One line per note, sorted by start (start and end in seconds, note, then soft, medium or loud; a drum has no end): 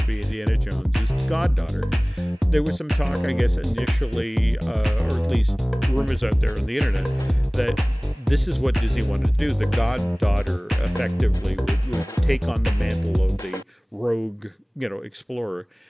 0.12 closed hi-hat medium
0.22 0.32 G1 medium
0.22 open hi-hat medium
0.47 0.64 C2 medium
0.47 kick loud
0.47 closed hi-hat medium
0.61 closed hi-hat soft
0.71 0.80 C2 medium
0.71 open hi-hat loud
0.85 kick medium
0.96 kick loud
0.96 clap loud
0.96 closed hi-hat medium
1.10 1.51 C2 loud
1.10 closed hi-hat soft
1.20 open hi-hat medium
1.34 closed hi-hat soft
1.44 kick loud
1.44 closed hi-hat medium
1.58 1.65 E2 medium
1.58 closed hi-hat medium
1.69 2.12 G1 medium
1.69 open hi-hat loud
1.83 cross-stick medium
1.83 closed hi-hat soft
1.93 kick loud
1.93 clap loud
1.93 closed hi-hat medium
2.07 closed hi-hat soft
2.17 2.35 F2 medium
2.17 open hi-hat medium
2.42 2.59 F2 loud
2.42 kick loud
2.42 closed hi-hat medium
2.56 closed hi-hat soft
2.66 2.76 F2 medium
2.66 open hi-hat loud
2.91 kick loud
2.91 clap loud
2.91 closed hi-hat medium
3.05 3.58 F2 loud
3.05 clap soft
3.05 closed hi-hat soft
3.15 cross-stick medium
3.15 open hi-hat loud
3.29 closed hi-hat soft
3.39 kick loud
3.39 closed hi-hat medium
3.54 closed hi-hat soft
3.64 3.73 F1 loud
3.64 open hi-hat loud
3.78 3.85 C2 medium
3.78 cross-stick medium
3.78 closed hi-hat soft
3.88 kick loud
3.88 clap loud
3.88 closed hi-hat medium
4.02 closed hi-hat soft
4.12 4.22 E2 medium
4.12 open hi-hat medium
4.37 4.54 E2 medium
4.37 kick loud
4.37 closed hi-hat medium
4.51 closed hi-hat soft
4.61 4.71 E2 medium
4.61 open hi-hat loud
4.75 kick medium
4.86 kick loud
4.86 clap loud
4.86 closed hi-hat medium
5.00 5.41 E2 loud
5.00 closed hi-hat soft
5.10 open hi-hat medium
5.24 closed hi-hat soft
5.35 kick loud
5.35 closed hi-hat medium
5.49 5.55 G2 medium
5.49 closed hi-hat soft
5.59 5.97 B1 medium
5.59 open hi-hat loud
5.73 cross-stick medium
5.73 closed hi-hat soft
5.83 kick loud
5.83 clap loud
5.83 closed hi-hat medium
5.97 6.04 A2 loud
5.97 closed hi-hat soft
6.08 6.17 E1 medium
6.08 open hi-hat medium
6.22 6.29 B1 medium
6.32 6.49 C2 loud
6.32 kick loud
6.32 closed hi-hat medium
6.46 snare soft
6.46 closed hi-hat soft
6.56 6.66 C2 medium
6.56 closed hi-hat medium
6.56 open hi-hat loud
6.81 kick loud
6.81 snare medium
6.81 clap loud
6.81 closed hi-hat medium
6.95 7.48 C2 medium
6.95 clap soft
6.95 closed hi-hat soft
7.05 cross-stick medium
7.05 closed hi-hat medium
7.05 open hi-hat medium
7.19 snare medium
7.19 closed hi-hat soft
7.30 kick loud
7.30 closed hi-hat medium
7.44 closed hi-hat soft
7.54 7.63 G1 loud
7.54 closed hi-hat medium
7.54 open hi-hat loud
7.68 7.75 G1 medium
7.68 cross-stick medium
7.68 closed hi-hat soft
7.78 kick loud
7.78 snare loud
7.78 clap loud
7.78 closed hi-hat medium
7.92 closed hi-hat soft
8.03 8.12 G1 medium
8.03 closed hi-hat medium
8.03 open hi-hat medium
8.16 closed hi-hat soft
8.27 8.45 C2 loud
8.27 kick loud
8.27 closed hi-hat medium
8.41 closed hi-hat medium
8.51 8.61 C2 medium
8.51 closed hi-hat medium
8.51 open hi-hat loud
8.66 kick medium
8.76 kick loud
8.76 snare loud
8.76 clap loud
8.76 closed hi-hat medium
8.76 open hi-hat medium
8.90 9.31 C2 loud
8.90 closed hi-hat soft
9.00 closed hi-hat medium
9.00 open hi-hat medium
9.14 closed hi-hat soft
9.25 kick loud
9.25 closed hi-hat medium
9.39 9.46 E2 medium
9.39 closed hi-hat medium
9.49 9.92 G1 medium
9.49 closed hi-hat medium
9.49 open hi-hat loud
9.63 cross-stick medium
9.63 closed hi-hat soft
9.73 kick loud
9.73 snare loud
9.73 clap loud
9.73 closed hi-hat medium
9.88 closed hi-hat soft
9.98 10.15 F2 medium
9.98 closed hi-hat medium
9.98 open hi-hat medium
10.22 10.40 F2 loud
10.22 kick loud
10.22 closed hi-hat medium
10.36 snare soft
10.36 closed hi-hat medium
10.47 10.56 F2 medium
10.47 closed hi-hat medium
10.47 open hi-hat loud
10.71 kick loud
10.71 snare loud
10.71 clap loud
10.71 closed hi-hat medium
10.85 11.39 F2 loud
10.85 clap soft
10.85 closed hi-hat medium
10.95 cross-stick medium
10.95 snare loud
10.95 closed hi-hat medium
10.95 open hi-hat medium
11.10 closed hi-hat soft
11.20 kick loud
11.20 closed hi-hat medium
11.34 snare medium
11.34 closed hi-hat medium
11.44 11.54 F1 medium
11.44 closed hi-hat medium
11.44 open hi-hat loud
11.58 11.65 C2 medium
11.58 cross-stick medium
11.58 closed hi-hat soft
11.68 kick loud
11.68 snare loud
11.68 clap loud
11.68 closed hi-hat medium
11.83 closed hi-hat medium
11.92 12.02 E2 medium
11.92 snare medium
11.92 closed hi-hat medium
11.92 open hi-hat medium
12.00 snare medium
12.00 closed hi-hat medium
12.07 snare medium
12.07 closed hi-hat medium
12.12 snare medium
12.12 closed hi-hat medium
12.17 12.35 E2 loud
12.17 kick loud
12.17 closed hi-hat medium
12.32 closed hi-hat medium
12.42 12.51 E2 medium
12.42 closed hi-hat medium
12.42 open hi-hat loud
12.56 kick medium
12.56 closed hi-hat soft
12.66 kick loud
12.66 snare loud
12.66 clap loud
12.66 closed hi-hat medium
12.66 open hi-hat medium
12.80 13.21 E2 loud
12.80 closed hi-hat medium
12.91 closed hi-hat medium
12.91 open hi-hat medium
13.05 closed hi-hat soft
13.15 kick loud
13.15 closed hi-hat medium
13.29 13.36 G2 medium
13.29 closed hi-hat medium
13.39 snare loud
13.39 closed hi-hat medium
13.39 open hi-hat loud
13.53 cross-stick medium
13.53 snare loud
13.53 closed hi-hat soft
13.53 closed hi-hat medium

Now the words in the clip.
to be Indiana Jones' goddaughter. There was some talk, I guess, initially, uh, or at least rumors out there on the internet, that this is what Disney wanted to do. The goddaughter effectively would, would take on the mantle of the rogue, you know, explorer.